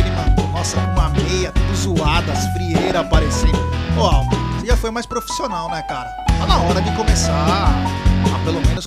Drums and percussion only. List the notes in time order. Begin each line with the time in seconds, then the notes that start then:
0.17 closed hi-hat
0.27 kick
0.37 snare, closed hi-hat
0.56 closed hi-hat
0.68 snare
0.77 closed hi-hat
0.97 kick, closed hi-hat
1.07 closed hi-hat
1.17 snare, closed hi-hat
1.37 closed hi-hat
1.56 kick, closed hi-hat
1.76 closed hi-hat
1.95 snare, closed hi-hat
2.05 kick
2.15 kick, closed hi-hat
2.25 snare
2.34 closed hi-hat
2.54 closed hi-hat
2.74 snare, closed hi-hat
2.94 closed hi-hat
3.03 closed hi-hat
3.13 kick, closed hi-hat
3.33 closed hi-hat
3.43 kick
3.52 snare, closed hi-hat
3.72 closed hi-hat
3.92 closed hi-hat
4.11 kick, closed hi-hat
4.21 closed hi-hat
4.31 snare, closed hi-hat
4.52 closed hi-hat
4.71 kick, crash
6.28 kick, crash
6.39 closed hi-hat
6.49 kick, closed hi-hat
6.59 closed hi-hat
6.68 snare, closed hi-hat
6.89 closed hi-hat
7.08 kick, closed hi-hat
7.27 closed hi-hat
7.47 snare, closed hi-hat
7.66 kick, closed hi-hat
7.86 closed hi-hat
7.96 closed hi-hat
8.06 kick, closed hi-hat
8.25 snare, closed hi-hat
8.45 closed hi-hat
8.55 closed hi-hat
8.64 kick, closed hi-hat